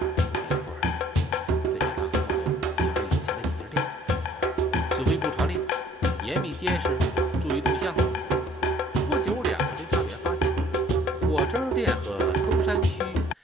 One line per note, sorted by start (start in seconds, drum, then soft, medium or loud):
0.01 djembe slap soft
0.01 djembe tone medium
0.17 bombo low loud
0.17 cowbell medium
0.17 djembe slap medium
0.17 djembe bass medium
0.17 low conga medium
0.17 shekere medium
0.35 bombo rim medium
0.35 djembe slap medium
0.35 high conga soft
0.35 shekere soft
0.50 cowbell soft
0.50 djembe slap soft
0.50 djembe slap medium
0.50 high conga medium
0.67 djembe slap medium
0.67 high conga soft
0.67 djembe tone medium
0.83 bombo rim loud
0.83 high conga soft
0.83 djembe bass medium
0.83 low conga medium
1.00 bombo rim soft
1.00 cowbell soft
1.16 bombo low loud
1.16 djembe slap medium
1.16 high conga medium
1.16 shekere medium
1.32 bombo rim medium
1.32 cowbell soft
1.32 djembe slap soft
1.32 shekere soft
1.48 bombo rim soft
1.48 djembe slap soft
1.48 high conga soft
1.48 djembe tone medium
1.48 low conga medium
1.48 djembe bass medium
1.65 djembe slap medium
1.65 djembe tone medium
1.65 high conga soft
1.81 bombo rim medium
1.81 cowbell soft
1.81 djembe slap medium
1.81 djembe slap soft
1.81 high conga medium
1.98 djembe tone medium
2.14 bombo low medium
2.14 cowbell medium
2.14 djembe slap medium
2.14 low conga medium
2.14 djembe bass medium
2.14 shekere medium
2.30 bombo rim medium
2.30 djembe tone loud
2.46 djembe tone medium
2.46 high conga medium
2.63 djembe slap medium
2.63 djembe tone soft
2.63 shekere soft
2.78 bombo rim medium
2.78 djembe tone medium
2.78 djembe bass medium
2.78 low conga medium
2.78 shekere soft
2.95 bombo rim soft
2.95 cowbell soft
2.95 djembe slap medium
3.11 bombo rim soft
3.11 bombo low medium
3.11 djembe slap medium
3.11 high conga medium
3.11 shekere medium
3.28 bombo rim medium
3.28 cowbell soft
3.44 djembe slap soft
3.44 low conga medium
3.44 djembe bass medium
3.60 djembe slap medium
3.60 djembe tone medium
3.76 bombo rim medium
3.76 cowbell medium
3.76 high conga medium
3.76 shekere soft
3.93 djembe slap soft
4.09 bombo low medium
4.09 cowbell medium
4.09 djembe slap medium
4.09 low conga medium
4.09 djembe bass medium
4.09 shekere medium
4.25 bombo rim medium
4.42 cowbell medium
4.42 djembe slap medium
4.58 djembe slap medium
4.58 djembe tone medium
4.58 shekere soft
4.74 bombo rim medium
4.74 low conga medium
4.74 djembe bass medium
4.74 shekere soft
4.90 bombo rim soft
4.90 cowbell medium
4.90 djembe slap medium
5.06 bombo rim soft
5.06 bombo low loud
5.06 djembe slap medium
5.06 djembe tone medium
5.06 high conga medium
5.06 shekere medium
5.22 bombo rim medium
5.22 cowbell medium
5.39 djembe slap medium
5.39 djembe slap soft
5.39 low conga medium
5.39 djembe bass medium
5.55 djembe slap medium
5.55 djembe tone medium
5.69 bombo rim medium
5.69 cowbell medium
5.69 shekere soft
5.87 djembe slap soft
6.02 bombo low medium
6.02 cowbell medium
6.02 djembe slap medium
6.02 djembe bass medium
6.02 low conga medium
6.02 shekere medium
6.20 bombo rim medium
6.36 cowbell soft
6.36 high conga medium
6.52 djembe slap medium
6.52 djembe tone medium
6.52 shekere soft
6.67 bombo rim loud
6.67 djembe bass medium
6.67 low conga medium
6.67 shekere soft
6.84 bombo rim soft
6.84 cowbell medium
6.84 djembe tone medium
7.00 bombo rim soft
7.00 bombo low loud
7.00 djembe slap medium
7.00 high conga medium
7.00 shekere medium
7.17 bombo rim medium
7.17 cowbell soft
7.17 djembe bass medium
7.34 djembe slap soft
7.34 djembe bass medium
7.34 low conga medium
7.50 djembe slap medium
7.50 djembe tone medium
7.66 bombo rim medium
7.66 djembe tone loud
7.66 high conga medium
7.66 shekere soft
7.82 djembe slap medium
7.98 bombo low medium
7.98 cowbell medium
7.98 djembe slap medium
7.98 djembe tone medium
7.98 low conga medium
7.98 djembe bass medium
7.98 shekere medium
8.15 bombo rim medium
8.30 cowbell medium
8.30 djembe tone medium
8.30 high conga medium
8.47 djembe slap medium
8.47 djembe tone medium
8.63 bombo rim loud
8.63 djembe slap soft
8.63 djembe tone medium
8.63 high conga soft
8.63 djembe bass medium
8.63 shekere soft
8.79 cowbell soft
8.79 djembe slap soft
8.95 bombo rim soft
8.95 bombo low loud
8.95 djembe slap medium
8.95 high conga medium
8.95 djembe tone loud
8.95 shekere medium
9.12 bombo rim medium
9.12 cowbell soft
9.12 djembe tone loud
9.27 djembe bass soft
9.27 low conga medium
9.43 djembe slap loud
9.43 djembe bass medium
9.60 bombo rim medium
9.60 cowbell medium
9.60 djembe slap medium
9.60 high conga medium
9.76 djembe slap medium
9.76 shekere soft
9.92 bombo low medium
9.92 cowbell medium
9.92 djembe slap medium
9.92 high conga soft
9.92 djembe bass medium
9.92 low conga medium
9.92 djembe bass loud
9.92 shekere medium
10.10 shekere soft
10.25 bombo rim soft
10.25 cowbell soft
10.25 djembe tone medium
10.41 bombo rim medium
10.41 djembe slap soft
10.41 high conga medium
10.41 djembe bass loud
10.41 shekere soft
10.57 djembe slap soft
10.57 high conga soft
10.57 djembe bass medium
10.57 low conga medium
10.73 bombo rim soft
10.73 cowbell soft
10.73 djembe slap soft
10.73 djembe tone medium
10.73 shekere soft
10.89 bombo low loud
10.89 djembe slap medium
10.89 djembe bass loud
10.89 shekere medium
11.07 cowbell soft
11.22 djembe tone medium
11.22 djembe bass medium
11.22 low conga medium
11.38 bombo rim medium
11.38 djembe slap medium
11.38 high conga medium
11.38 djembe bass medium
11.56 cowbell soft
11.56 high conga soft
11.71 djembe tone medium
11.87 bombo low medium
11.87 cowbell medium
11.87 djembe slap medium
11.87 high conga soft
11.87 djembe bass medium
11.87 low conga medium
11.87 shekere medium
12.03 shekere soft
12.19 bombo rim soft
12.19 cowbell soft
12.19 djembe tone medium
12.28 djembe tone medium
12.35 bombo rim medium
12.35 djembe slap medium
12.35 djembe tone medium
12.35 high conga medium
12.35 shekere soft
12.44 djembe tone medium
12.51 djembe slap soft
12.51 djembe tone medium
12.51 high conga soft
12.51 djembe bass medium
12.51 low conga medium
12.60 djembe tone medium
12.67 bombo rim soft
12.67 djembe slap soft
12.67 djembe tone medium
12.67 shekere soft
12.75 djembe tone medium
12.83 bombo low loud
12.83 djembe slap medium
12.83 shekere medium
13.00 cowbell soft
13.15 djembe tone medium
13.15 djembe bass medium
13.15 low conga medium
13.30 djembe slap medium